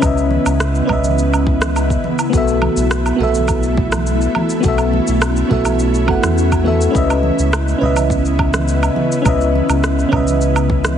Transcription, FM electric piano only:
Already playing: D#5 E5
0.00 C#4 B4 D#5
0.06 E5
0.85 C#4 B4
0.90 D#5 E5
2.30 B3 F#4
2.35 A4 E5
3.16 B3 F#4
3.21 A4 E5
4.60 B3 F#4
4.65 A4 E5
5.49 B3 F#4 A4 E5
6.07 B3 F#4 A4 F#5
6.64 B3 F#4 A4 E5
6.91 C#4 B4
6.96 D#5 E5
7.78 C#4 B4
7.83 D#5 E5
9.22 C#4 B4
9.27 D#5 E5
10.09 C#4 B4
10.14 D#5 E5

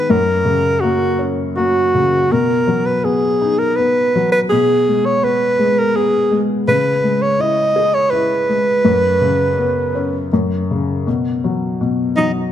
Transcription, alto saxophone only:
Already playing: B4
0.10 A#4
0.80 F#4
1.56 F#4
2.32 A#4
2.86 B4
3.04 G#4
3.58 A#4
3.76 B4
4.32 B4
4.49 G#4
5.05 C#5
5.24 B4
5.78 A#4
5.96 G#4
6.68 B4
7.22 C#5
7.41 D#5
7.94 C#5
8.10 B4
12.16 D#4

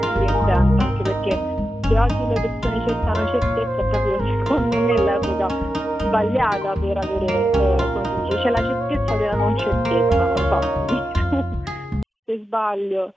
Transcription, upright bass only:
0.16 G1
0.42 G1
0.55 C2
0.81 G#1
1.32 F2
1.58 G#2
1.84 G1
2.11 G#1
2.38 A#1
2.63 A#1
3.02 F2
3.42 A#2
3.81 G#1
4.19 G#1
4.57 A#2
4.97 F2
5.22 D#2
5.61 D#3
6.00 G2
6.39 D#3
6.76 D#2
7.16 G2
7.53 C#2
7.79 A#1
8.17 F2
8.56 A#2
8.94 G#1
9.32 G#1
9.72 A#2
10.11 F2
10.36 C#2
10.76 C#3
11.15 F2
11.54 C#3
11.92 C#2

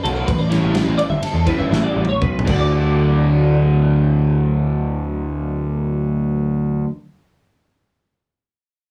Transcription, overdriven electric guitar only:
0.04 F#3 A3 C#4 F#4
0.50 E3 G3 C#4 E4
0.74 E3 G3 C#4 E4
1.46 E3 G3 C#4 E4
1.71 E3 G3 C#4 E4
2.45 D3 F#3 A3
2.49 D4

